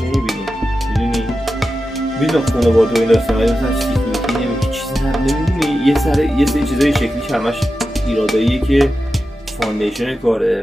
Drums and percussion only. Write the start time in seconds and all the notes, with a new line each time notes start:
0.14 kick
0.29 cross-stick, closed hi-hat
0.48 high bongo
0.81 closed hi-hat
0.96 kick
1.14 closed hi-hat, high tom, shaker
1.29 high tom
1.48 closed hi-hat, high bongo
1.62 kick, cross-stick
1.96 closed hi-hat
2.29 closed hi-hat, high bongo
2.48 kick, high tom, shaker
2.62 closed hi-hat
2.96 cross-stick, closed hi-hat
3.14 kick
3.29 high bongo
3.48 closed hi-hat
3.81 closed hi-hat
3.96 kick
4.14 closed hi-hat, high bongo
4.24 high bongo
4.29 cross-stick
4.35 high bongo
4.62 kick, closed hi-hat
4.96 closed hi-hat
5.14 high bongo
5.29 closed hi-hat, shaker
5.48 kick
5.62 cross-stick, closed hi-hat
5.95 high bongo
6.14 kick, closed hi-hat
6.47 closed hi-hat, high tom, shaker
6.62 high tom
6.81 closed hi-hat
6.96 kick, cross-stick, high bongo
7.29 closed hi-hat
7.62 kick, closed hi-hat
7.81 high tom, high bongo, shaker
7.96 closed hi-hat
8.29 cross-stick, closed hi-hat
8.48 kick
8.81 closed hi-hat, high bongo
9.14 kick, closed hi-hat
9.48 closed hi-hat
9.62 cross-stick, high bongo
9.96 closed hi-hat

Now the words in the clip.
نمی‌بینیم. می‌دونی؟ می‌دونم خونه با دو این داستان ولی مثلا سیکیوریتی نمی چیزی نمی‌دونی؟ یه سر یه سری چیزای شکلیش همش ایراداییه که foundation کاره